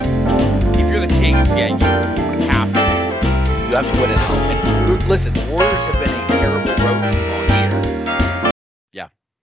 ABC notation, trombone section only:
X:1
M:4/4
L:1/8
Q:"Swing" 1/4=169
K:F
V:1 name="Trombone section"
[D,G,A,C] [G,A,CD]2 [A,CDF]3 [A,CDE]2 | [F,G,B,D] [D,F,A,C] [F,G,B,D] [G,B,DE]4 z | z8 | z8 |
z8 | z8 |]